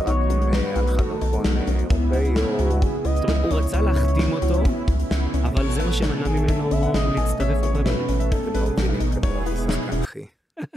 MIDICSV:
0, 0, Header, 1, 8, 480
1, 0, Start_track
1, 0, Tempo, 458015
1, 75, Time_signature, 4, 2, 24, 8
1, 10533, End_track
2, 0, Start_track
2, 0, Title_t, "Grand piano"
2, 0, Program_c, 0, 0
2, 5836, Note_on_c, 0, 73, 106
2, 5974, Note_off_c, 0, 73, 0
2, 6074, Note_on_c, 0, 71, 85
2, 6213, Note_off_c, 0, 71, 0
2, 6314, Note_on_c, 0, 73, 71
2, 6384, Note_off_c, 0, 73, 0
2, 6675, Note_on_c, 0, 76, 69
2, 6744, Note_off_c, 0, 76, 0
2, 6792, Note_on_c, 0, 76, 89
2, 6862, Note_off_c, 0, 76, 0
2, 7152, Note_on_c, 0, 78, 77
2, 7223, Note_off_c, 0, 78, 0
2, 7513, Note_on_c, 0, 80, 75
2, 7583, Note_off_c, 0, 80, 0
2, 7756, Note_on_c, 0, 76, 101
2, 7894, Note_off_c, 0, 76, 0
2, 7993, Note_on_c, 0, 73, 76
2, 8132, Note_off_c, 0, 73, 0
2, 8234, Note_on_c, 0, 76, 79
2, 8304, Note_off_c, 0, 76, 0
2, 8593, Note_on_c, 0, 76, 77
2, 8732, Note_off_c, 0, 76, 0
2, 8954, Note_on_c, 0, 71, 83
2, 9024, Note_off_c, 0, 71, 0
2, 9675, Note_on_c, 0, 73, 111
2, 9814, Note_off_c, 0, 73, 0
2, 9916, Note_on_c, 0, 71, 85
2, 10055, Note_off_c, 0, 71, 0
2, 10155, Note_on_c, 0, 73, 70
2, 10224, Note_off_c, 0, 73, 0
2, 10533, End_track
3, 0, Start_track
3, 0, Title_t, "Analog synth lead"
3, 0, Program_c, 1, 81
3, 75, Note_on_c, 1, 73, 108
3, 556, Note_on_c, 1, 71, 99
3, 572, Note_off_c, 1, 73, 0
3, 1035, Note_on_c, 1, 69, 88
3, 1051, Note_off_c, 1, 71, 0
3, 1755, Note_off_c, 1, 69, 0
3, 2714, Note_on_c, 1, 66, 93
3, 2953, Note_on_c, 1, 68, 104
3, 2968, Note_off_c, 1, 66, 0
3, 3193, Note_on_c, 1, 75, 126
3, 3209, Note_off_c, 1, 68, 0
3, 3674, Note_on_c, 1, 73, 116
3, 3689, Note_off_c, 1, 75, 0
3, 5355, Note_off_c, 1, 73, 0
3, 6552, Note_on_c, 1, 68, 95
3, 6792, Note_on_c, 1, 69, 102
3, 6808, Note_off_c, 1, 68, 0
3, 7032, Note_on_c, 1, 76, 112
3, 7048, Note_off_c, 1, 69, 0
3, 7263, Note_off_c, 1, 76, 0
3, 7269, Note_on_c, 1, 75, 106
3, 7750, Note_on_c, 1, 73, 110
3, 7765, Note_off_c, 1, 75, 0
3, 8232, Note_on_c, 1, 71, 98
3, 8248, Note_off_c, 1, 73, 0
3, 8708, Note_off_c, 1, 71, 0
3, 8714, Note_on_c, 1, 69, 89
3, 9393, Note_off_c, 1, 69, 0
3, 10533, End_track
4, 0, Start_track
4, 0, Title_t, "Synth arpeggio sound"
4, 0, Program_c, 2, 84
4, 75, Note_on_c, 2, 63, 99
4, 233, Note_off_c, 2, 63, 0
4, 317, Note_on_c, 2, 61, 82
4, 473, Note_off_c, 2, 61, 0
4, 556, Note_on_c, 2, 63, 87
4, 713, Note_off_c, 2, 63, 0
4, 796, Note_on_c, 2, 66, 81
4, 953, Note_off_c, 2, 66, 0
4, 1036, Note_on_c, 2, 66, 93
4, 1193, Note_off_c, 2, 66, 0
4, 1275, Note_on_c, 2, 63, 82
4, 1433, Note_off_c, 2, 63, 0
4, 1516, Note_on_c, 2, 63, 84
4, 1673, Note_off_c, 2, 63, 0
4, 1755, Note_on_c, 2, 61, 86
4, 1913, Note_off_c, 2, 61, 0
4, 1995, Note_on_c, 2, 64, 100
4, 2153, Note_off_c, 2, 64, 0
4, 2235, Note_on_c, 2, 63, 82
4, 2393, Note_off_c, 2, 63, 0
4, 2475, Note_on_c, 2, 64, 87
4, 2633, Note_off_c, 2, 64, 0
4, 2717, Note_on_c, 2, 66, 81
4, 2874, Note_off_c, 2, 66, 0
4, 2955, Note_on_c, 2, 66, 92
4, 3113, Note_off_c, 2, 66, 0
4, 3195, Note_on_c, 2, 64, 83
4, 3353, Note_off_c, 2, 64, 0
4, 3435, Note_on_c, 2, 64, 84
4, 3593, Note_off_c, 2, 64, 0
4, 3676, Note_on_c, 2, 61, 82
4, 3833, Note_off_c, 2, 61, 0
4, 3915, Note_on_c, 2, 64, 98
4, 4073, Note_off_c, 2, 64, 0
4, 4155, Note_on_c, 2, 63, 79
4, 4313, Note_off_c, 2, 63, 0
4, 4394, Note_on_c, 2, 64, 90
4, 4552, Note_off_c, 2, 64, 0
4, 4634, Note_on_c, 2, 66, 82
4, 4792, Note_off_c, 2, 66, 0
4, 4873, Note_on_c, 2, 66, 92
4, 5031, Note_off_c, 2, 66, 0
4, 5113, Note_on_c, 2, 64, 85
4, 5271, Note_off_c, 2, 64, 0
4, 5353, Note_on_c, 2, 64, 85
4, 5511, Note_off_c, 2, 64, 0
4, 5594, Note_on_c, 2, 61, 80
4, 5752, Note_off_c, 2, 61, 0
4, 5834, Note_on_c, 2, 61, 99
4, 5992, Note_off_c, 2, 61, 0
4, 6074, Note_on_c, 2, 64, 80
4, 6232, Note_off_c, 2, 64, 0
4, 6313, Note_on_c, 2, 63, 84
4, 6471, Note_off_c, 2, 63, 0
4, 6555, Note_on_c, 2, 61, 78
4, 6713, Note_off_c, 2, 61, 0
4, 6796, Note_on_c, 2, 63, 92
4, 6953, Note_off_c, 2, 63, 0
4, 7034, Note_on_c, 2, 61, 83
4, 7192, Note_off_c, 2, 61, 0
4, 7395, Note_on_c, 2, 64, 72
4, 7474, Note_off_c, 2, 64, 0
4, 7515, Note_on_c, 2, 63, 81
4, 7672, Note_off_c, 2, 63, 0
4, 7756, Note_on_c, 2, 61, 98
4, 7913, Note_off_c, 2, 61, 0
4, 7996, Note_on_c, 2, 64, 79
4, 8153, Note_off_c, 2, 64, 0
4, 8236, Note_on_c, 2, 63, 87
4, 8393, Note_off_c, 2, 63, 0
4, 8476, Note_on_c, 2, 61, 82
4, 8633, Note_off_c, 2, 61, 0
4, 8717, Note_on_c, 2, 63, 93
4, 8874, Note_off_c, 2, 63, 0
4, 8957, Note_on_c, 2, 61, 83
4, 9114, Note_off_c, 2, 61, 0
4, 9316, Note_on_c, 2, 64, 73
4, 9395, Note_off_c, 2, 64, 0
4, 9436, Note_on_c, 2, 63, 79
4, 9593, Note_off_c, 2, 63, 0
4, 9677, Note_on_c, 2, 63, 101
4, 9833, Note_off_c, 2, 63, 0
4, 9917, Note_on_c, 2, 64, 80
4, 10074, Note_off_c, 2, 64, 0
4, 10157, Note_on_c, 2, 63, 86
4, 10314, Note_off_c, 2, 63, 0
4, 10396, Note_on_c, 2, 61, 81
4, 10533, Note_off_c, 2, 61, 0
4, 10533, End_track
5, 0, Start_track
5, 0, Title_t, "Analog polysynth"
5, 0, Program_c, 3, 90
5, 76, Note_on_c, 3, 59, 83
5, 76, Note_on_c, 3, 63, 73
5, 76, Note_on_c, 3, 66, 87
5, 714, Note_off_c, 3, 59, 0
5, 714, Note_off_c, 3, 63, 0
5, 714, Note_off_c, 3, 66, 0
5, 796, Note_on_c, 3, 59, 81
5, 796, Note_on_c, 3, 63, 73
5, 796, Note_on_c, 3, 66, 88
5, 1327, Note_off_c, 3, 59, 0
5, 1327, Note_off_c, 3, 63, 0
5, 1327, Note_off_c, 3, 66, 0
5, 1397, Note_on_c, 3, 59, 78
5, 1397, Note_on_c, 3, 63, 73
5, 1397, Note_on_c, 3, 66, 85
5, 1928, Note_off_c, 3, 59, 0
5, 1928, Note_off_c, 3, 63, 0
5, 1928, Note_off_c, 3, 66, 0
5, 1996, Note_on_c, 3, 59, 99
5, 1997, Note_on_c, 3, 61, 86
5, 1997, Note_on_c, 3, 64, 103
5, 2315, Note_off_c, 3, 59, 0
5, 2315, Note_off_c, 3, 61, 0
5, 2315, Note_off_c, 3, 64, 0
5, 2357, Note_on_c, 3, 61, 83
5, 2357, Note_on_c, 3, 64, 99
5, 2358, Note_on_c, 3, 59, 88
5, 3100, Note_off_c, 3, 64, 0
5, 3101, Note_off_c, 3, 59, 0
5, 3101, Note_off_c, 3, 61, 0
5, 3197, Note_on_c, 3, 61, 70
5, 3198, Note_on_c, 3, 59, 82
5, 3198, Note_on_c, 3, 64, 91
5, 3834, Note_off_c, 3, 59, 0
5, 3834, Note_off_c, 3, 61, 0
5, 3834, Note_off_c, 3, 64, 0
5, 3917, Note_on_c, 3, 64, 89
5, 3918, Note_on_c, 3, 59, 80
5, 3918, Note_on_c, 3, 61, 74
5, 4554, Note_off_c, 3, 61, 0
5, 4554, Note_off_c, 3, 64, 0
5, 4555, Note_off_c, 3, 59, 0
5, 4637, Note_on_c, 3, 59, 96
5, 4637, Note_on_c, 3, 61, 85
5, 4637, Note_on_c, 3, 64, 107
5, 5168, Note_off_c, 3, 59, 0
5, 5168, Note_off_c, 3, 61, 0
5, 5168, Note_off_c, 3, 64, 0
5, 5235, Note_on_c, 3, 61, 82
5, 5235, Note_on_c, 3, 64, 99
5, 5236, Note_on_c, 3, 59, 91
5, 5767, Note_off_c, 3, 59, 0
5, 5767, Note_off_c, 3, 61, 0
5, 5767, Note_off_c, 3, 64, 0
5, 5835, Note_on_c, 3, 59, 94
5, 5835, Note_on_c, 3, 61, 84
5, 5835, Note_on_c, 3, 69, 101
5, 6154, Note_off_c, 3, 59, 0
5, 6154, Note_off_c, 3, 61, 0
5, 6154, Note_off_c, 3, 69, 0
5, 6196, Note_on_c, 3, 59, 90
5, 6196, Note_on_c, 3, 61, 82
5, 6196, Note_on_c, 3, 69, 98
5, 6515, Note_off_c, 3, 59, 0
5, 6515, Note_off_c, 3, 61, 0
5, 6515, Note_off_c, 3, 69, 0
5, 6557, Note_on_c, 3, 61, 73
5, 6557, Note_on_c, 3, 69, 87
5, 6558, Note_on_c, 3, 59, 79
5, 6982, Note_off_c, 3, 59, 0
5, 6982, Note_off_c, 3, 61, 0
5, 6982, Note_off_c, 3, 69, 0
5, 7036, Note_on_c, 3, 59, 79
5, 7036, Note_on_c, 3, 61, 73
5, 7036, Note_on_c, 3, 71, 90
5, 7248, Note_off_c, 3, 59, 0
5, 7248, Note_off_c, 3, 61, 0
5, 7249, Note_off_c, 3, 71, 0
5, 7277, Note_on_c, 3, 59, 76
5, 7277, Note_on_c, 3, 61, 72
5, 7277, Note_on_c, 3, 69, 86
5, 7702, Note_off_c, 3, 59, 0
5, 7702, Note_off_c, 3, 61, 0
5, 7702, Note_off_c, 3, 69, 0
5, 7757, Note_on_c, 3, 61, 71
5, 7758, Note_on_c, 3, 59, 78
5, 7758, Note_on_c, 3, 68, 89
5, 8075, Note_off_c, 3, 59, 0
5, 8075, Note_off_c, 3, 61, 0
5, 8076, Note_off_c, 3, 68, 0
5, 8116, Note_on_c, 3, 59, 71
5, 8116, Note_on_c, 3, 61, 66
5, 8116, Note_on_c, 3, 66, 83
5, 8435, Note_off_c, 3, 59, 0
5, 8435, Note_off_c, 3, 61, 0
5, 8435, Note_off_c, 3, 66, 0
5, 8478, Note_on_c, 3, 59, 79
5, 8478, Note_on_c, 3, 61, 74
5, 8478, Note_on_c, 3, 69, 86
5, 8902, Note_off_c, 3, 59, 0
5, 8902, Note_off_c, 3, 61, 0
5, 8902, Note_off_c, 3, 69, 0
5, 8956, Note_on_c, 3, 59, 77
5, 8956, Note_on_c, 3, 61, 71
5, 8956, Note_on_c, 3, 68, 86
5, 9169, Note_off_c, 3, 59, 0
5, 9169, Note_off_c, 3, 61, 0
5, 9169, Note_off_c, 3, 68, 0
5, 9196, Note_on_c, 3, 59, 77
5, 9197, Note_on_c, 3, 61, 68
5, 9197, Note_on_c, 3, 63, 86
5, 9621, Note_off_c, 3, 59, 0
5, 9621, Note_off_c, 3, 61, 0
5, 9621, Note_off_c, 3, 63, 0
5, 9677, Note_on_c, 3, 68, 102
5, 9678, Note_on_c, 3, 59, 96
5, 9678, Note_on_c, 3, 64, 85
5, 9995, Note_off_c, 3, 68, 0
5, 9996, Note_off_c, 3, 59, 0
5, 9996, Note_off_c, 3, 64, 0
5, 10036, Note_on_c, 3, 59, 88
5, 10036, Note_on_c, 3, 64, 80
5, 10036, Note_on_c, 3, 68, 96
5, 10355, Note_off_c, 3, 59, 0
5, 10355, Note_off_c, 3, 64, 0
5, 10355, Note_off_c, 3, 68, 0
5, 10396, Note_on_c, 3, 64, 89
5, 10396, Note_on_c, 3, 68, 103
5, 10397, Note_on_c, 3, 59, 95
5, 10533, Note_off_c, 3, 59, 0
5, 10533, Note_off_c, 3, 64, 0
5, 10533, Note_off_c, 3, 68, 0
5, 10533, End_track
6, 0, Start_track
6, 0, Title_t, "Analog synth pad"
6, 0, Program_c, 4, 89
6, 0, Note_on_c, 4, 51, 83
6, 0, Note_on_c, 4, 66, 92
6, 77, Note_on_c, 4, 57, 73
6, 1957, Note_off_c, 4, 51, 0
6, 1957, Note_off_c, 4, 66, 0
6, 1977, Note_off_c, 4, 57, 0
6, 1995, Note_on_c, 4, 49, 78
6, 1996, Note_on_c, 4, 59, 75
6, 1996, Note_on_c, 4, 64, 90
6, 3897, Note_off_c, 4, 59, 0
6, 3916, Note_on_c, 4, 61, 77
6, 5797, Note_off_c, 4, 49, 0
6, 5797, Note_off_c, 4, 64, 0
6, 5817, Note_off_c, 4, 61, 0
6, 5835, Note_on_c, 4, 57, 72
6, 5836, Note_on_c, 4, 47, 81
6, 5836, Note_on_c, 4, 61, 91
6, 9637, Note_off_c, 4, 57, 0
6, 9637, Note_off_c, 4, 61, 0
6, 9676, Note_on_c, 4, 56, 77
6, 9676, Note_on_c, 4, 64, 85
6, 10533, Note_off_c, 4, 47, 0
6, 10533, Note_off_c, 4, 56, 0
6, 10533, Note_off_c, 4, 64, 0
6, 10533, End_track
7, 0, Start_track
7, 0, Title_t, "Analog synth bass"
7, 0, Program_c, 5, 38
7, 75, Note_on_c, 5, 35, 108
7, 645, Note_off_c, 5, 35, 0
7, 795, Note_on_c, 5, 35, 104
7, 1047, Note_off_c, 5, 35, 0
7, 1275, Note_on_c, 5, 35, 102
7, 1443, Note_off_c, 5, 35, 0
7, 1515, Note_on_c, 5, 35, 101
7, 1683, Note_off_c, 5, 35, 0
7, 1755, Note_on_c, 5, 35, 102
7, 1923, Note_off_c, 5, 35, 0
7, 1996, Note_on_c, 5, 37, 104
7, 2566, Note_off_c, 5, 37, 0
7, 2716, Note_on_c, 5, 37, 113
7, 2968, Note_off_c, 5, 37, 0
7, 3196, Note_on_c, 5, 37, 98
7, 3364, Note_off_c, 5, 37, 0
7, 3437, Note_on_c, 5, 37, 109
7, 3605, Note_off_c, 5, 37, 0
7, 3677, Note_on_c, 5, 37, 101
7, 3845, Note_off_c, 5, 37, 0
7, 3916, Note_on_c, 5, 37, 118
7, 4486, Note_off_c, 5, 37, 0
7, 4634, Note_on_c, 5, 37, 94
7, 4887, Note_off_c, 5, 37, 0
7, 5112, Note_on_c, 5, 37, 101
7, 5281, Note_off_c, 5, 37, 0
7, 5355, Note_on_c, 5, 37, 103
7, 5523, Note_off_c, 5, 37, 0
7, 5595, Note_on_c, 5, 37, 100
7, 5763, Note_off_c, 5, 37, 0
7, 5835, Note_on_c, 5, 33, 102
7, 6405, Note_off_c, 5, 33, 0
7, 6554, Note_on_c, 5, 33, 101
7, 6807, Note_off_c, 5, 33, 0
7, 7034, Note_on_c, 5, 33, 97
7, 7203, Note_off_c, 5, 33, 0
7, 7274, Note_on_c, 5, 33, 97
7, 7443, Note_off_c, 5, 33, 0
7, 7515, Note_on_c, 5, 33, 90
7, 7683, Note_off_c, 5, 33, 0
7, 7755, Note_on_c, 5, 33, 97
7, 8325, Note_off_c, 5, 33, 0
7, 8475, Note_on_c, 5, 33, 102
7, 8728, Note_off_c, 5, 33, 0
7, 8955, Note_on_c, 5, 33, 100
7, 9123, Note_off_c, 5, 33, 0
7, 9195, Note_on_c, 5, 33, 108
7, 9363, Note_off_c, 5, 33, 0
7, 9436, Note_on_c, 5, 33, 101
7, 9604, Note_off_c, 5, 33, 0
7, 9676, Note_on_c, 5, 28, 108
7, 10246, Note_off_c, 5, 28, 0
7, 10396, Note_on_c, 5, 28, 108
7, 10533, Note_off_c, 5, 28, 0
7, 10533, End_track
8, 0, Start_track
8, 0, Title_t, "Drums"
8, 75, Note_on_c, 9, 42, 85
8, 180, Note_off_c, 9, 42, 0
8, 314, Note_on_c, 9, 42, 66
8, 419, Note_off_c, 9, 42, 0
8, 437, Note_on_c, 9, 42, 45
8, 542, Note_off_c, 9, 42, 0
8, 555, Note_on_c, 9, 38, 112
8, 659, Note_off_c, 9, 38, 0
8, 793, Note_on_c, 9, 42, 76
8, 898, Note_off_c, 9, 42, 0
8, 916, Note_on_c, 9, 42, 60
8, 1021, Note_off_c, 9, 42, 0
8, 1034, Note_on_c, 9, 42, 70
8, 1036, Note_on_c, 9, 36, 93
8, 1139, Note_off_c, 9, 42, 0
8, 1141, Note_off_c, 9, 36, 0
8, 1273, Note_on_c, 9, 42, 77
8, 1378, Note_off_c, 9, 42, 0
8, 1394, Note_on_c, 9, 42, 54
8, 1499, Note_off_c, 9, 42, 0
8, 1514, Note_on_c, 9, 38, 117
8, 1619, Note_off_c, 9, 38, 0
8, 1754, Note_on_c, 9, 42, 77
8, 1858, Note_off_c, 9, 42, 0
8, 1877, Note_on_c, 9, 42, 54
8, 1982, Note_off_c, 9, 42, 0
8, 1995, Note_on_c, 9, 36, 108
8, 1995, Note_on_c, 9, 42, 85
8, 2100, Note_off_c, 9, 36, 0
8, 2100, Note_off_c, 9, 42, 0
8, 2235, Note_on_c, 9, 42, 67
8, 2340, Note_off_c, 9, 42, 0
8, 2357, Note_on_c, 9, 42, 43
8, 2462, Note_off_c, 9, 42, 0
8, 2473, Note_on_c, 9, 38, 112
8, 2578, Note_off_c, 9, 38, 0
8, 2712, Note_on_c, 9, 42, 77
8, 2817, Note_off_c, 9, 42, 0
8, 2835, Note_on_c, 9, 42, 61
8, 2940, Note_off_c, 9, 42, 0
8, 2955, Note_on_c, 9, 42, 69
8, 2956, Note_on_c, 9, 36, 94
8, 3060, Note_off_c, 9, 42, 0
8, 3061, Note_off_c, 9, 36, 0
8, 3193, Note_on_c, 9, 42, 76
8, 3298, Note_off_c, 9, 42, 0
8, 3315, Note_on_c, 9, 42, 54
8, 3420, Note_off_c, 9, 42, 0
8, 3436, Note_on_c, 9, 38, 126
8, 3541, Note_off_c, 9, 38, 0
8, 3675, Note_on_c, 9, 42, 79
8, 3779, Note_off_c, 9, 42, 0
8, 3799, Note_on_c, 9, 42, 54
8, 3904, Note_off_c, 9, 42, 0
8, 3916, Note_on_c, 9, 42, 85
8, 4020, Note_off_c, 9, 42, 0
8, 4155, Note_on_c, 9, 42, 66
8, 4260, Note_off_c, 9, 42, 0
8, 4277, Note_on_c, 9, 42, 47
8, 4382, Note_off_c, 9, 42, 0
8, 4394, Note_on_c, 9, 38, 107
8, 4498, Note_off_c, 9, 38, 0
8, 4632, Note_on_c, 9, 42, 78
8, 4737, Note_off_c, 9, 42, 0
8, 4756, Note_on_c, 9, 42, 58
8, 4861, Note_off_c, 9, 42, 0
8, 4875, Note_on_c, 9, 36, 96
8, 4875, Note_on_c, 9, 42, 69
8, 4980, Note_off_c, 9, 36, 0
8, 4980, Note_off_c, 9, 42, 0
8, 5112, Note_on_c, 9, 36, 91
8, 5114, Note_on_c, 9, 42, 76
8, 5217, Note_off_c, 9, 36, 0
8, 5219, Note_off_c, 9, 42, 0
8, 5234, Note_on_c, 9, 42, 55
8, 5339, Note_off_c, 9, 42, 0
8, 5356, Note_on_c, 9, 38, 125
8, 5460, Note_off_c, 9, 38, 0
8, 5595, Note_on_c, 9, 42, 77
8, 5700, Note_off_c, 9, 42, 0
8, 5719, Note_on_c, 9, 42, 55
8, 5824, Note_off_c, 9, 42, 0
8, 5834, Note_on_c, 9, 49, 100
8, 5835, Note_on_c, 9, 36, 110
8, 5939, Note_off_c, 9, 36, 0
8, 5939, Note_off_c, 9, 49, 0
8, 6075, Note_on_c, 9, 42, 66
8, 6180, Note_off_c, 9, 42, 0
8, 6197, Note_on_c, 9, 42, 43
8, 6302, Note_off_c, 9, 42, 0
8, 6314, Note_on_c, 9, 38, 111
8, 6418, Note_off_c, 9, 38, 0
8, 6553, Note_on_c, 9, 42, 76
8, 6657, Note_off_c, 9, 42, 0
8, 6676, Note_on_c, 9, 42, 57
8, 6781, Note_off_c, 9, 42, 0
8, 6796, Note_on_c, 9, 36, 93
8, 6796, Note_on_c, 9, 42, 67
8, 6901, Note_off_c, 9, 36, 0
8, 6901, Note_off_c, 9, 42, 0
8, 7034, Note_on_c, 9, 42, 73
8, 7139, Note_off_c, 9, 42, 0
8, 7155, Note_on_c, 9, 42, 53
8, 7260, Note_off_c, 9, 42, 0
8, 7276, Note_on_c, 9, 38, 119
8, 7381, Note_off_c, 9, 38, 0
8, 7515, Note_on_c, 9, 42, 78
8, 7620, Note_off_c, 9, 42, 0
8, 7639, Note_on_c, 9, 42, 55
8, 7744, Note_off_c, 9, 42, 0
8, 7755, Note_on_c, 9, 42, 86
8, 7860, Note_off_c, 9, 42, 0
8, 7996, Note_on_c, 9, 42, 66
8, 8100, Note_off_c, 9, 42, 0
8, 8118, Note_on_c, 9, 42, 44
8, 8223, Note_off_c, 9, 42, 0
8, 8235, Note_on_c, 9, 38, 108
8, 8340, Note_off_c, 9, 38, 0
8, 8474, Note_on_c, 9, 42, 76
8, 8579, Note_off_c, 9, 42, 0
8, 8597, Note_on_c, 9, 42, 59
8, 8702, Note_off_c, 9, 42, 0
8, 8717, Note_on_c, 9, 36, 94
8, 8719, Note_on_c, 9, 42, 67
8, 8822, Note_off_c, 9, 36, 0
8, 8823, Note_off_c, 9, 42, 0
8, 8956, Note_on_c, 9, 42, 74
8, 9060, Note_off_c, 9, 42, 0
8, 9076, Note_on_c, 9, 42, 53
8, 9181, Note_off_c, 9, 42, 0
8, 9197, Note_on_c, 9, 38, 120
8, 9302, Note_off_c, 9, 38, 0
8, 9436, Note_on_c, 9, 42, 73
8, 9541, Note_off_c, 9, 42, 0
8, 9560, Note_on_c, 9, 42, 54
8, 9665, Note_off_c, 9, 42, 0
8, 9676, Note_on_c, 9, 36, 108
8, 9677, Note_on_c, 9, 42, 82
8, 9781, Note_off_c, 9, 36, 0
8, 9782, Note_off_c, 9, 42, 0
8, 9917, Note_on_c, 9, 42, 67
8, 10022, Note_off_c, 9, 42, 0
8, 10038, Note_on_c, 9, 42, 46
8, 10143, Note_off_c, 9, 42, 0
8, 10155, Note_on_c, 9, 38, 108
8, 10259, Note_off_c, 9, 38, 0
8, 10393, Note_on_c, 9, 42, 75
8, 10498, Note_off_c, 9, 42, 0
8, 10533, End_track
0, 0, End_of_file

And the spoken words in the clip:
רק אם אה, היה לך דרכון אה, אירופאי או... זאת אומרת הוא רצה להחתים אותו, אבל זה מה שמנע ממנו להצטרף לפרמייר ליג. אתם לא מבינים כנראה איזה שחקן אחי.